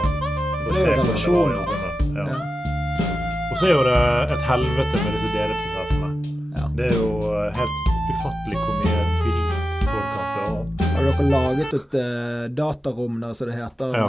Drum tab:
HH |xxxxxxxxxxxx|xxxxxxxxxxxx|xxxxxxxxxxxx|
SD |---o-o---o--|--oo-----o--|---o-o---o--|
BD |o-----o-----|o-----o-----|o-----o-----|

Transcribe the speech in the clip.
da. For det er jo hvordan det var å relasjoner. jobbe med. Ja. Ja. Og så er jo det et helvete med disse DD-prosessene. Ja. Det er jo helt ufattelig hvor mye drit folk kan spørre om. Har dere laget et uh, datarom der, som det heter, Ja.